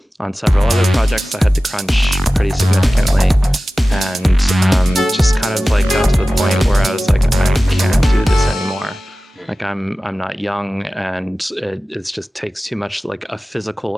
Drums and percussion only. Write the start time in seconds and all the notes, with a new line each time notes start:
0.47 kick, shaker
0.61 shaker
0.71 open hi-hat, shaker
0.84 closed hi-hat, shaker
0.94 kick, snare, shaker
1.08 closed hi-hat, shaker
1.18 open hi-hat, shaker
1.32 closed hi-hat, shaker
1.41 kick, shaker
1.55 closed hi-hat, shaker
1.65 open hi-hat, shaker
1.79 closed hi-hat, shaker
1.89 kick, snare, open hi-hat, shaker
2.02 shaker
2.12 open hi-hat, shaker
2.26 closed hi-hat, shaker
2.36 kick, shaker
2.50 shaker
2.60 open hi-hat, shaker
2.73 closed hi-hat, shaker
2.83 kick, snare, shaker
2.97 open hi-hat, shaker
3.07 open hi-hat, shaker
3.20 closed hi-hat, shaker
3.30 kick, shaker
3.44 closed hi-hat, shaker
3.54 open hi-hat, shaker
3.68 closed hi-hat, shaker
3.78 kick, snare, shaker
3.91 snare, shaker
4.01 open hi-hat, shaker
4.15 closed hi-hat, shaker
4.25 kick, shaker
4.39 shaker
4.49 open hi-hat, shaker
4.62 closed hi-hat, shaker
4.72 kick, snare, shaker
4.86 closed hi-hat, shaker
4.96 open hi-hat, shaker
5.09 closed hi-hat, shaker
5.19 kick, shaker
5.33 closed hi-hat, shaker
5.43 open hi-hat, shaker
5.57 closed hi-hat, shaker
5.67 kick, snare, open hi-hat, shaker
5.80 shaker
5.90 open hi-hat, shaker
6.04 closed hi-hat, shaker
6.14 kick, shaker
6.28 closed hi-hat, shaker
6.38 open hi-hat, shaker
6.51 closed hi-hat, shaker
6.61 kick, snare, shaker
6.75 open hi-hat, shaker
6.85 open hi-hat, shaker
6.98 closed hi-hat, shaker
7.08 kick, shaker
7.22 closed hi-hat, shaker
7.32 open hi-hat, shaker
7.46 closed hi-hat, shaker
7.56 kick, snare, shaker
7.69 snare, shaker
7.79 open hi-hat, shaker
7.93 closed hi-hat, shaker
8.03 kick, snare
8.27 kick, crash